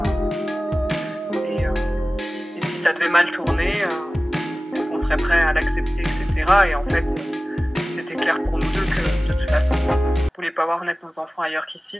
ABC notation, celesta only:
X:1
M:4/4
L:1/16
Q:"Swing 16ths" 1/4=70
K:Ab
V:1 name="Celesta"
F z E2 E z F z E2 E z F z E2 | E z F z E2 E z F z E2 E z F z | E2 E z F z E2 E z c c e c c A |]